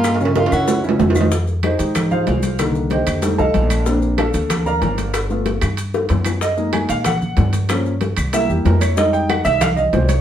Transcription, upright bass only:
\new Staff \with { instrumentName = "Upright bass" } { \clef bass \time 4/4 \key f \minor \tempo 4 = 188 g,4. ges,4. f,4~ | f,4. aes,4. c,4~ | c,4. f,4 c,8 bes,,4~ | bes,,4. d,4. g,,4~ |
g,,4. g,4. ges,4~ | ges,4. bes,4. g,4~ | g,4. c,4 e,8 f,4~ | f,4. c,4. c,4 | }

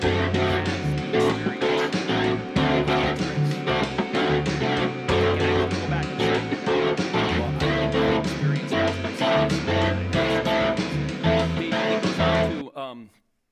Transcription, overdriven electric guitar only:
\new Staff \with { instrumentName = "Overdriven electric guitar" } { \time 4/4 \key d \mixolydian \tempo 4 = 95 <a c' fis' a'>16 r16 <a c' fis' a'>16 r4 <a c' fis' a'>16 r8 <a c' fis' a'>16 r8 <a c' fis' a'>16 r8 | <a c' fis' a'>16 r16 <a c' fis' a'>16 r4 <a c' fis' a'>16 r8 <a c' fis' a'>16 r8 <a c' fis' a'>16 r8 | <a c' fis' a'>16 r16 <a c' fis' a'>16 r4 <a c' fis' a'>16 r8 <a c' fis' a'>16 r8 <a c' fis' a'>16 r8 | <a c' e' a'>16 r16 <a c' e' a'>16 r4 <a c' e' a'>16 r8 <a c' e' a'>16 r8 <a c' e' a'>16 r8 |
<a c' e' a'>16 r16 <a c' e' a'>16 r4 <a c' e' a'>16 r8 <a c' e' a'>16 r8 <a c' e' a'>16 r8 | }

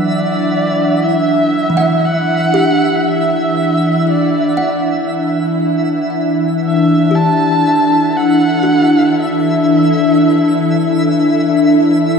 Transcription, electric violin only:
\new Staff \with { instrumentName = "Electric violin" } { \time 3/4 \key e \minor \tempo 4 = 59 d''4 e''4 fis''4 | e''4 d''4 r4 | r8 e''8 a''4 fis''4 | e''2 r4 | }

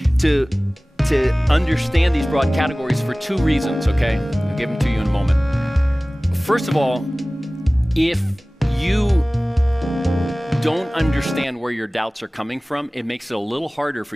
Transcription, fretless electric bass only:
\new Staff \with { instrumentName = "Fretless electric bass" } { \clef bass \time 4/4 \key bes \dorian \tempo 4 = 63 bes,,16 r16 g,16 r16 bes,,16 bes,,16 r16 bes,16 r8 f,16 r16 bes,16 r16 bes,,16 r16 | bes,,16 r16 g,16 r16 bes,,16 bes,,16 r16 bes,16 r8 f,16 r4 r16 | bes,,16 r16 g,16 r16 bes,,16 bes,,16 r16 bes,16 r8 f,16 r16 bes,16 r16 bes,,16 r16 | }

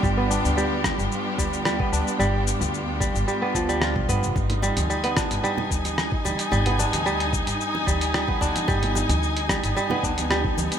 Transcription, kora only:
\new Staff \with { instrumentName = "Kora" } { \clef bass \time 4/4 \tempo 4 = 111 g16 b16 d'8 g16 r4 r16 g8 g16 b16 d'8 | g16 r4 r16 g8 g16 b16 f16 g16 f'16 r16 b16 r16 | r8 g8 g16 b16 d'8 g16 r4 r16 g8 | g16 b16 d'8 g16 r4 r16 g8 g16 b16 d'8 |
g16 r4 r16 g8 g16 b16 d'8 g16 r8. | }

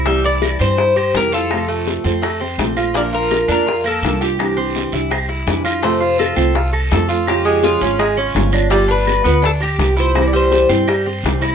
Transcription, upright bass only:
\new Staff \with { instrumentName = "Upright bass" } { \clef bass \time 4/4 \key f \major \tempo 4 = 166 c,4. g,4. f,4~ | f,4. f,4. bes,,4~ | bes,,4. f,4. c,4~ | c,4. c,4. f,4~ |
f,4. c,4. f,4~ | f,4. aes,,4. g,,4~ | g,,4. d,4. c,4~ | c,4. g,4. c,4 | }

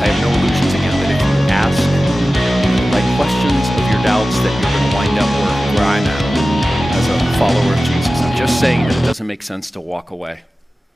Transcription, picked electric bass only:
\new Staff \with { instrumentName = "Picked electric bass" } { \clef bass \time 4/4 \key fes \lydian \tempo 4 = 105 ges,,8 ges,,8 ges,,8 ges,,8 des,8 ges,,8 ges,,8 bes,,8 | b,,8 b,,8 b,,8 b,,8 b,,8 b,,8 b,,8 b,,8 | des,8 des,8 des,8 des,8 aes,8 des,8 ees,8 e,,8 | e,,8 e,,8 e,,8 e,,8 e,,8 e,,8 e,,8 e,,8 | }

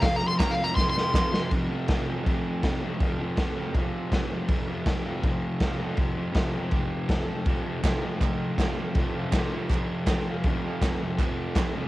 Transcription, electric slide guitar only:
\new Staff \with { instrumentName = "Electric slide guitar" } { \time 4/4 \key c \phrygian \tempo 4 = 161 \tuplet 3/2 { f''8 bes''8 c'''8 bes''8 f''8 bes''8 c'''8 c'''4~ } c'''4 | r1 | r1 | r1 |
r1 | r1 | r1 | r1 | }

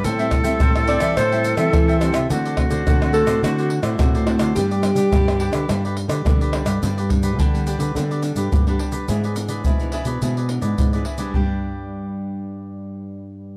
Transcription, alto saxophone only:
\new Staff \with { instrumentName = "Alto saxophone" } { \time 4/4 \key g \major \tempo 4 = 106 r4. d''8 c''8. a'8. g'8 | r4. a'8 fis'8. e'8. fis'8 | g'2. r4 | r1 |
r1 | r1 | }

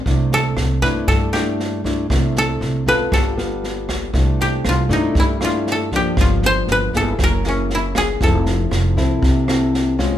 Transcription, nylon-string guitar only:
\new Staff \with { instrumentName = "Nylon-string guitar" } { \time 4/4 \key c \major \tempo 4 = 118 << { <a d' e'>4. <a d' e'>4 <a d' e'>4 <a d' e'>8 | <a d' e'>4. <b f' a'>4 <b f' a'>4. | <a d' e'>4. <a d' e'>4 <a d' e'>4 <f bes d'>8~ | <f bes d'>4. <bes e' aes'>4 <ais e' gis'>4. |
<c' e' a'>4. <c' e' a'>4 <c' e' a'>4 <aes des' f'>8 | } \\ { c2 g2 | c2 g2 | c2 g2 | g,2 fis2 |
f2 c2 | } >> }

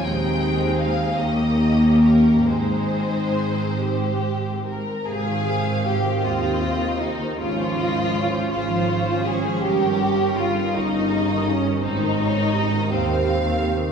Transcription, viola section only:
\new Staff \with { instrumentName = "Viola section" } { \clef bass \time 6/8 \key aes \major \tempo 4. = 53 << { c'4. des'4. | c'2~ c'8. r16 | c'2. | des'2.~ |
des'2.~ | des'4. c'4. | } \\ { aes4. bes4. | aes2~ aes8. r16 | c16 ees16 c16 ees16 c16 ees16 c16 ees16 c16 ees16 c16 ees16 | des16 f16 des16 f16 des16 f16 des16 f16 des16 f16 des16 f16 |
des16 ees16 des16 ees16 des16 ees16 des16 ees16 des16 ees16 des16 ees16 | c16 ees16 c16 ees16 c16 ees16 c16 ees16 c16 ees16 c16 ees16 | } >> }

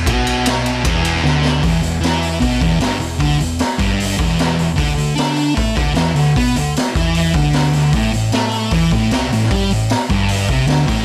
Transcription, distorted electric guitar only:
\new Staff \with { instrumentName = "Distorted electric guitar" } { \clef bass \time 4/4 \key d \lydian \tempo 4 = 152 b,2 e,4 d4 | e,8 e,8 e4 b,8 e,8 g,8 e,8 | d8 e,8 r8 g,4 e,4 e,8 | d8 d8 d'4 a8 d8 e8 d8 |
b8 d8 r8 e4 d4 d8 | a,8 a,8 a4 e8 a,8 c8 a,8 | g8 a,8 r8 g,4 c8 d8 a,8 | }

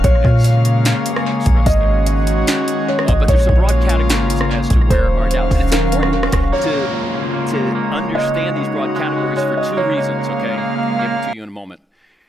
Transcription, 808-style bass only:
\new Staff \with { instrumentName = "808-style bass" } { \clef bass \time 4/4 \key bes \minor \tempo 4 = 148 bes,,8 bes,4.~ bes,16 r4 r16 bes,,8 | aes,,2 r4. aes,,8 | bes,,8 bes,,4. aes,,4. bes,,8 | ees,,4. ees,,2 ees,,8 |
r1 | r1 | r1 | }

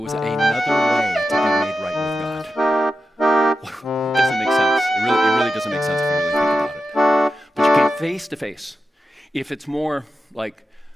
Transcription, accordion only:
\new Staff \with { instrumentName = "Accordion" } { \time 3/4 \tempo 4 = 96 d4 <a d' fis'>8 r8 <a d' fis'>8 r8 | ees4 <bes ees' g'>8 r8 <bes ees' g'>8 r8 | c4 <c' e' g'>8 r8 <c' e' a'>8 r8 | d4 <a d' fis'>8 r8 <a d' fis'>8 r8 |
<a d' fis'>8 r2 r8 | }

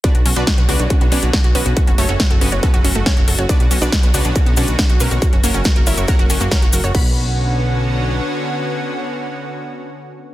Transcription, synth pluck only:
\new Staff \with { instrumentName = "Synth pluck" } { \time 4/4 \key b \minor \tempo 4 = 139 <d' fis' b' d''>16 fis'16 fis'16 <d' fis' b' d''>16 fis'16 fis'16 <d' fis' b' d''>16 fis'16 fis'16 fis'16 <d' fis' b' d''>16 fis'16 fis'16 fis'16 <b cis' fis' b'>16 fis'16 | fis'16 fis'16 <cis' fis' a' cis''>16 fis'16 fis'16 fis'16 <b cis' fis' b'>16 fis'16 <b cis' fis' b'>16 fis'16 fis'16 fis'16 <cis' fis' a' cis''>16 fis'16 fis'16 fis'16 | <d' fis' b' d''>16 fis'16 fis'16 <d' fis' b' d''>16 fis'16 fis'16 <d' fis' b' d''>16 fis'16 fis'16 fis'16 <d' fis' b' d''>16 fis'16 fis'16 fis'16 <ais cis' fis' ais'>16 fis'16 | fis'16 fis'16 <cis' fis' ais' cis''>16 fis'16 fis'16 fis'16 <e' ais' cis'' e''>16 fis'16 <fis' ais' cis'' fis''>16 fis'16 fis'16 fis'16 <ais' cis'' fis'' ais''>16 fis'16 fis'16 fis'16 |
b''1~ | b''1 | }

